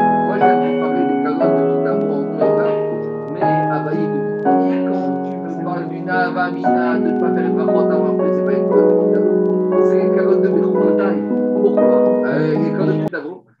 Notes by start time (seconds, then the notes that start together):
Already playing: E2 B2 E3 G#3 G#4 B4 E5 G#5
0.41 E2 C#5 F#5
0.91 C#3
1.40 E3 G#4 C#5 E5
1.91 G#3
2.41 D#2 G#4 A#4 D#5
2.91 A#2
3.41 D#3 D#5 G#5
3.93 G#3
4.45 F#2 A#4 C#5 F#5
5.00 C#3
5.56 E3
6.13 A#3
6.64 B2 D#5 F#5
6.92 G#3
7.18 F#3
7.45 G#3
7.68 F#3 D#5
7.96 G#3
8.19 F#3 C#5
8.48 G#3
8.71 F#3 D#4 G#4 B4
8.98 G#3
9.23 F#3
9.49 G#3
9.72 F#3 F#4 G#4 C#5
10.00 G#3
10.26 F#3
10.53 G#3
10.75 G#2 D#4 B4
11.04 G#3
11.30 B3
11.55 G#3
11.77 B3 B4 D#5
11.81 A#4
12.06 G#3
12.31 D#3
12.56 G#3
12.80 D#3